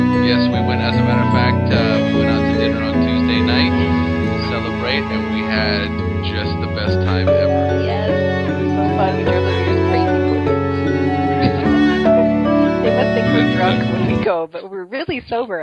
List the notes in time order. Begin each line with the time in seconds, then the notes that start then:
Already playing: B1 F#2 F#3 B3 F#4 B4
0.13 B4
0.33 D5
0.52 F#2 A3 F#5
0.92 B2 B4
1.12 B5
1.31 F#2 B5
1.51 D5
1.71 A1 C#4 E4 G#4 A4 C#5
1.92 C#5
2.12 E2 C#5
2.32 G#5
2.53 A4 C#5
2.74 C#5
2.93 E2 B3 E5
3.35 F#2 A4
3.56 G#5
3.78 E2 G#5
4.00 C#5
4.22 A1 A3 A4
4.44 C#5
4.66 E4 C#5
4.89 G#5
5.10 A4 C#5
5.32 C#5
5.55 E2 E5
5.98 F#2 A4
6.22 G#5
6.43 E2 G#5
6.66 C#5
6.85 F#2 F#3 C#4 F#4 A4
7.08 A4
7.27 C#3 A4 D5
7.49 F#5
7.68 F#4 A4
7.90 A4
8.08 C#3 F#4 C#5
8.48 D3 D4 F#4
8.69 F#5
8.87 C#3 E4 F#5
9.08 A4
9.26 F#2 F#4 B4
9.48 A4
9.67 E4 F#4 A4
9.88 F#5
10.07 D4 F#4 C#5
10.28 A4
10.45 C#3 C#4 A4 C#5
10.85 D3 F#4
11.07 F#5
11.24 C#3 F#5
11.46 A4
11.65 D2 F#3 D4 F#4 A4
11.85 F#4
12.05 A2 D4 F#4 E5
12.26 B4
12.45 D4 E4 D5
12.66 F#4
12.85 A2 F#4 A4 D5
13.26 B2 D4
13.47 B4
13.67 A2 B4
13.89 F#4
14.08 D2 D4 B4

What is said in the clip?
yes, we went. As a matter of fact, uh, we went out to dinner on Tuesday night yes. to celebrate, and we had just the best time ever. Yes, it was so fun. We drove the waiters crazy. Poor things. they must think we're drunk when we go, but we're really sober.